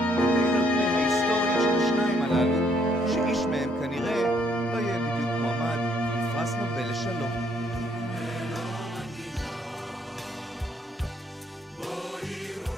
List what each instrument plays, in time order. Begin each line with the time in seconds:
Already playing: grand piano F2, cello A#3, violin A#4 D#5
0.17 grand piano C4 F4 A#4, violin G#4
0.84 cello C4
1.54 cello A#3, grand piano C4 F4 A#4
2.28 grand piano F2, cello A3, violin A4 C5
3.12 grand piano C4 D#4 A4
3.96 grand piano A#2, cello A#2, violin F4 D5
4.03 grand piano A#3
4.11 grand piano F4
4.17 grand piano A#4
4.25 grand piano F5